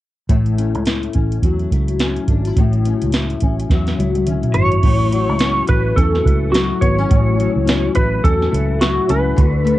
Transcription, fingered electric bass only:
0.29 0.75 A1 medium
0.75 1.07 C#2 medium
1.15 1.38 A1 medium
1.42 1.65 E2 medium
1.72 2.17 C#2 medium
2.28 2.51 G#1 medium
2.56 2.93 A1 medium
3.02 3.34 C#2 medium
3.42 3.65 A1 medium
3.70 3.93 E2 medium
3.98 4.44 C#2 medium
4.55 4.77 G#1 medium
4.83 5.29 A1 medium
5.29 5.61 C#2 medium
5.69 5.92 A1 medium
5.97 6.20 E2 medium
6.26 6.71 C#2 medium
6.82 7.04 G#1 medium
7.11 7.47 A1 medium
7.56 7.87 C#2 medium
7.97 8.19 A1 medium
8.24 8.46 E2 medium
8.53 8.98 C#2 medium
9.09 9.32 C#2 medium
9.38 9.74 D2 medium

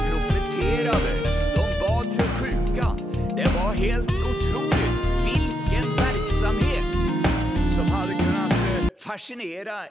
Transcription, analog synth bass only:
0.00 0.23 D#1 medium
0.30 0.42 D#1 loud
0.61 0.74 D#1 loud
0.93 1.17 D#1 medium
1.25 1.49 D#1 medium
1.56 1.80 D#1 loud
1.88 2.00 D#1 medium
2.19 2.44 A#1 medium
2.51 2.75 D#1 medium
2.82 2.95 D#1 loud
3.14 3.26 D#1 loud
3.46 3.70 D#1 medium
3.77 4.01 D#1 medium
4.09 4.33 D#1 loud
4.40 4.52 D#1 medium
4.72 4.96 A#1 medium
5.04 5.28 D#1 medium
5.35 5.47 D#1 loud
5.67 5.79 D#1 loud
5.98 6.23 D#1 medium
6.30 6.54 D#1 medium
6.61 6.86 D#1 loud
6.93 7.05 D#1 medium
7.25 7.49 A#1 medium
7.56 7.80 D#1 medium
7.88 8.12 A#2 medium
8.20 8.32 F2 loud
8.51 8.75 A#1 medium
8.82 8.89 A#1 loud

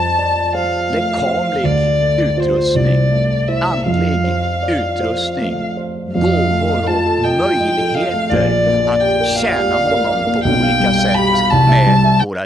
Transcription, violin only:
0.00 0.56 A5 medium
0.56 1.66 F5 medium
1.65 2.42 D5 medium
2.40 2.77 C5 soft
2.76 3.50 D5 medium
3.48 3.86 E5 medium
3.87 5.74 F5 medium
6.14 6.88 F5 medium
6.87 7.25 A5 medium
7.23 7.96 G5 medium
7.95 8.31 F5 medium
8.30 9.02 D5 medium
9.00 9.38 G5 medium
9.36 10.43 F5 medium
10.43 11.16 G5 medium
11.14 11.52 B5 medium
11.51 12.21 A5 medium
12.20 12.26 G5 medium

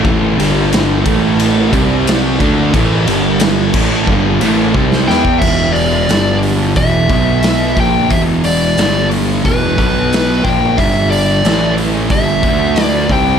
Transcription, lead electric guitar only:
5.08 5.39 G5 medium
5.40 5.75 E5 medium
5.72 6.37 D5 medium
6.77 7.80 E5 medium
7.80 8.13 G5 loud
8.11 8.20 E5 medium
8.45 9.07 D5 medium
9.46 10.48 B4 medium
10.44 10.78 G5 loud
10.78 11.08 E5 medium
11.10 11.73 D5 loud
12.12 12.84 E5 medium
12.84 13.13 D5 medium
13.12 13.38 G5 loud

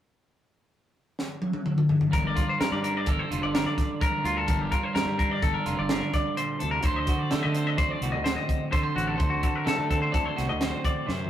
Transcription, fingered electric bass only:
2.13 2.34 G1 medium
2.61 2.71 G2 medium
2.72 3.04 G2 medium
3.07 3.18 G1 medium
3.31 3.41 F1 medium
3.43 3.64 G1 medium
4.24 4.46 D2 medium
4.49 4.70 G1 medium
4.95 5.05 G2 medium
5.05 5.38 G2 medium
5.43 5.53 G1 medium
5.66 5.77 F1 medium
5.79 6.00 G1 medium
6.62 6.83 D2 medium
6.83 7.05 D2 medium
7.32 7.42 D3 medium
7.45 7.76 D3 medium
7.78 7.89 D2 medium
8.01 8.12 C2 medium
8.15 8.35 D2 medium
8.96 9.17 A1 medium
9.20 9.41 D2 medium
9.67 9.77 D3 medium
9.78 10.10 D3 medium
10.14 10.24 D2 medium
10.38 10.48 C2 medium
10.50 10.71 D2 medium
11.08 11.29 F#2 medium

